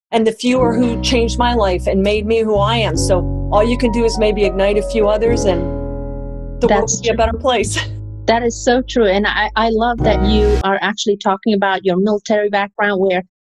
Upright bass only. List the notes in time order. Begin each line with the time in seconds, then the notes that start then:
0.59 B1
2.16 D#2
2.55 C2
2.94 F#1
5.27 E1
6.84 B1
7.23 D#2
7.61 G#1
9.98 B1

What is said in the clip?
And the few are who changed my life and made me who I am. So all you can do is maybe ignite a few others and the world will be a better place. That is so true. And I, I love that you are actually talking about your military background where